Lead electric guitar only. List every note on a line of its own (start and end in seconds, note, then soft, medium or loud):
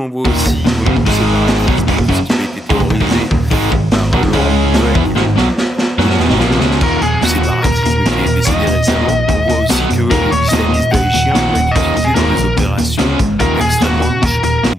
6.83 7.02 A#4 medium
7.02 7.21 G#4 medium
7.24 7.62 F#4 medium
7.63 7.82 A#4 medium
7.83 8.42 A#4 medium
8.45 9.66 D#5 loud
10.11 10.32 A#4 medium
10.31 10.49 C#5 medium
10.49 10.93 D#5 medium
10.91 11.31 F#5 medium
11.32 11.76 F#5 medium
11.71 12.05 D#5 loud
12.04 12.15 G#4 medium
12.15 12.54 A#4 medium
13.40 13.59 A#4 medium
13.61 13.82 G#4 medium
13.83 14.24 F#4 medium
14.25 14.43 A#4 medium
14.44 14.73 A#4 medium